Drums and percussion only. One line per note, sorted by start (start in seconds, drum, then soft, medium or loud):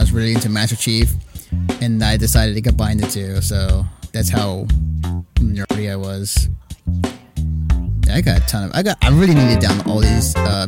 0.01 kick medium
0.01 closed hi-hat medium
0.35 snare medium
0.35 closed hi-hat medium
0.68 closed hi-hat medium
1.02 kick loud
1.02 closed hi-hat medium
1.35 closed hi-hat medium
1.69 snare medium
1.69 closed hi-hat medium
2.02 closed hi-hat medium
2.35 kick loud
2.35 closed hi-hat medium
2.69 kick medium
2.69 closed hi-hat medium
3.02 snare loud
3.02 closed hi-hat medium
3.36 closed hi-hat medium
3.69 kick medium
3.69 closed hi-hat medium
4.02 closed hi-hat medium
4.37 snare loud
4.37 closed hi-hat medium
4.69 kick medium
4.69 closed hi-hat medium
5.03 closed hi-hat medium
5.37 kick medium
5.37 closed hi-hat medium
5.69 snare loud
5.69 closed hi-hat medium
6.03 closed hi-hat medium
6.37 kick loud
6.37 closed hi-hat medium
6.70 closed hi-hat medium
7.04 snare loud
7.04 closed hi-hat medium
7.37 closed hi-hat medium
7.70 kick loud
7.70 closed hi-hat medium
8.03 kick medium
8.03 closed hi-hat medium
8.36 kick loud
8.36 crash medium
9.03 kick loud
9.03 crash loud
9.36 closed hi-hat medium
9.70 snare loud
9.70 clap medium
9.70 closed hi-hat medium
10.02 kick medium
10.02 closed hi-hat medium
10.36 closed hi-hat medium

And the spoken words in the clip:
was really into Master Chief, and I decided to combine the two. So that's how nerdy I was. I got a ton of. I got. I really need to download all these uh,